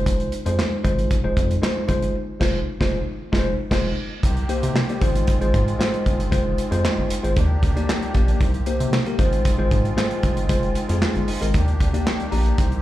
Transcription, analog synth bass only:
Already playing: F1
0.46 F2
0.85 G#1
1.24 F1
1.37 F2
1.89 G1
2.41 F1
2.81 F1
3.33 F1
3.71 F1
4.23 C2
4.63 C3
5.02 G#1
5.41 G#1
5.54 G#2
6.06 G1
6.32 F1
6.72 F2
6.98 G1
7.24 G#1
7.37 D#2
7.63 D2
8.15 A#1
8.41 C2
8.80 C3
9.19 G#1
9.59 G#1
9.71 G#2
10.23 G1
10.49 F1
10.89 F2
11.16 G1
11.42 G#1
11.54 D#2
11.81 D2
12.32 A#1
12.58 C2

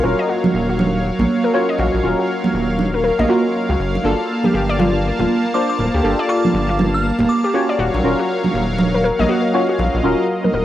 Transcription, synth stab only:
0.03 C#4 F4 F#4 A#4
1.53 C#4 F4 F#4 C#5
2.03 C#4 F4 F#4 A#4
3.28 C#4 F4 F#4 A#4
4.03 A#3 D4 F4 A4
5.53 A#3 D4 F4 C5
6.03 A#3 D4 F4 A4
7.54 C#4 F4 F#4 C#5
8.03 C#4 F4 F#4 A#4
9.53 C#4 F4 F#4 C#5
10.03 C#4 F4 F#4 A#4

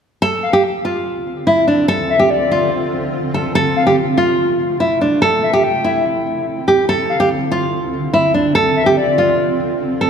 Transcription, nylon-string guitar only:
0.22 A4
0.53 G4
0.85 F4
1.47 E4
1.68 D4
1.88 A4
2.19 G4
2.51 F4
3.34 A4
3.55 A4
3.87 G4
4.18 F4
4.80 E4
5.01 D4
5.22 A4
5.53 G4
5.84 E4
6.68 G4
6.89 A4
7.20 G4
7.52 F4
8.14 E4
8.34 D4
8.55 A4
8.86 G4
9.18 F4
10.01 A4

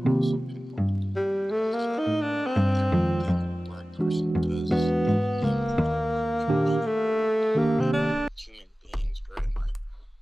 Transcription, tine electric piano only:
0.04 D#3 A#3 C4 G4
2.92 D#3 G#3 C4 F4
3.99 E3 G#3 D4 F#4
4.69 E3 G#3 D4 F#4
6.48 D#3 A#3 D4 G4
7.55 D#3 A#3 D4 G4

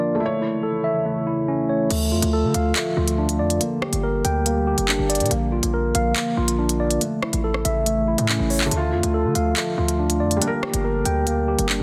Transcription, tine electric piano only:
Already playing: A#3 D4 F4 A#4 F5
0.00 D5
0.20 A3
0.42 E4
0.63 A4
0.84 E5
1.06 A3
1.27 E4
1.48 C#4
1.69 C#5
1.91 A3
2.12 F4
2.33 A4
2.55 F5
2.76 A3
2.97 F4
3.18 D4
3.39 D5
3.61 A#3
3.82 G4
4.03 A#4
4.25 G5
4.46 A#3
4.67 G4
4.88 D4
5.10 D5
5.31 A#3
5.52 F4
5.74 A#4
5.95 F5
6.16 A#3
6.37 F4
6.59 D4
6.80 D5
7.01 A3
7.23 E4
7.44 A4
7.65 E5
7.86 A3
8.08 E4
8.29 C#4
8.50 C#5
8.71 A3
8.93 F4
9.14 A4
9.35 F5
9.56 A3
9.78 F4
9.99 D4
10.20 D5
10.42 A#3
10.63 G4
10.84 A#4
11.05 G5
11.27 A#3
11.48 G4
11.69 D4

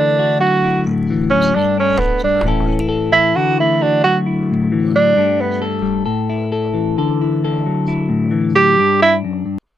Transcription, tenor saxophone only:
Already playing: D4
0.40 F#4
1.30 C#4
1.55 D4
1.79 C#4
1.98 B3
2.24 D4
3.12 E4
3.36 F#4
3.60 E4
3.82 D4
4.04 F#4
4.95 D4
5.41 B3
8.55 G4
9.02 E4

